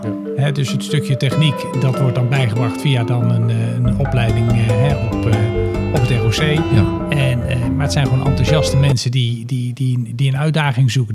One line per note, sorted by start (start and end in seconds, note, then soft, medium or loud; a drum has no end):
0.00 0.47 D5 medium
0.05 0.47 D4 medium
0.25 0.88 A4 medium
0.46 1.10 G4 medium
0.68 1.10 G3 medium
0.89 1.52 A4 medium
1.10 1.52 D5 medium
1.31 1.73 F3 medium
1.31 1.71 B4 loud
1.52 2.15 C5 medium
1.73 2.37 F4 medium
1.73 1.87 A4 medium
1.88 1.95 G4 medium
1.93 2.37 F3 medium
1.93 2.33 F4 medium
1.93 2.58 D5 medium
2.16 2.35 C5 medium
2.35 2.41 G4 medium
2.35 3.00 C5 medium
2.56 3.00 C4 medium
2.56 3.58 A4 medium
2.79 3.41 G4 medium
3.01 3.64 F4 medium
3.21 3.63 F3 medium
3.42 4.06 G4 medium
3.64 4.06 C5 medium
3.85 4.21 G1 medium
3.85 4.27 G3 medium
3.85 calabash thump medium
4.05 4.68 E5 medium
4.05 calabash click medium
4.18 calabash click soft
4.27 4.45 D2 medium
4.27 4.50 F4 loud
4.27 4.90 G4 medium
4.38 calabash thump medium
4.48 5.03 G2 medium
4.48 4.90 G3 medium
4.48 4.69 G4 medium
4.48 calabash click soft
4.69 4.89 B4 loud
4.69 5.31 E5 medium
4.69 calabash click medium
4.90 5.09 A4 medium
4.90 5.53 D5 medium
4.90 calabash thump medium
5.11 5.47 G1 medium
5.11 5.53 D4 medium
5.11 5.33 G4 medium
5.11 calabash click soft
5.32 5.76 F4 medium
5.32 5.95 E5 medium
5.32 calabash click medium
5.43 calabash click soft
5.54 5.63 G1 medium
5.54 6.16 A4 medium
5.74 6.28 G1 loud
5.74 6.16 G3 medium
5.74 5.96 A4 medium
5.85 calabash click soft
5.95 6.39 G4 loud
5.95 6.58 B4 medium
5.95 calabash thump medium
5.95 calabash click medium
6.17 6.59 A4 medium
6.17 calabash click soft
6.27 calabash click soft
6.37 6.73 F1 medium
6.37 6.80 F3 medium
6.37 6.59 F4 medium
6.37 calabash thump medium
6.56 6.96 E4 medium
6.56 calabash click medium
6.70 calabash click soft
6.80 6.97 C2 medium
6.90 calabash thump soft
7.00 7.53 F2 medium
7.00 7.42 F3 medium
7.00 calabash click soft
7.21 7.83 D5 medium
7.21 calabash click medium
7.41 8.05 C5 medium
7.41 calabash thump medium
7.63 7.99 F1 medium
7.63 8.05 C4 medium
7.63 calabash click soft
7.84 8.47 D5 medium
7.84 calabash click medium
7.97 calabash thump soft
7.97 calabash click soft
8.05 8.14 F1 medium
8.05 8.67 G4 medium
8.05 8.25 G4 medium
8.26 8.79 F1 medium
8.26 8.68 F3 medium
8.26 8.45 A4 medium
8.38 calabash click soft
8.47 8.92 A4 medium
8.47 8.67 C5 medium
8.47 calabash click medium
8.68 8.92 G4 medium
8.68 8.89 B4 medium
8.68 calabash click soft
8.81 calabash click soft
8.89 8.92 G3 medium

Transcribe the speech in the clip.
Ja. Hè, dus het stukje techniek, dat wordt dan bijgebracht via dan een, eh, een opleiding eh, hè, op, eh, op het ROC. Ja. En, eh, maar het zijn gewoon enthousiaste mensen die, die, die, die een uitdaging zoeken,